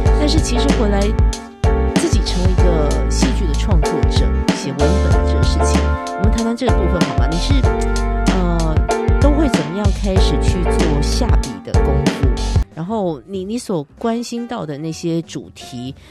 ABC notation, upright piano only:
X:1
M:4/4
L:1/16
Q:"Swing 16ths" 1/4=95
K:Aphr
V:1 name="Upright piano"
[B,^CGA]3 [B,CGA]6 z [B,CGA]6 | [B,^CGA]6- [B,CGA] z [B,CGA]6 [=CDFA]2 | [CDFA]3 [CDFA]6 z [CDFA]6 | [B,FGA]6- [B,FGA] z [B,FGA]6 z2 |
[B,^CGA]3 [B,CGA]6 z [B,CGA]6 |]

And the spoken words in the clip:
但是其实回来自己成为一个戏剧的创作者，写文本的这个事情，我们谈谈这个部分好吗？你是呃都会怎么样开始去做下笔的功夫？然后你你所关心到的那些主题，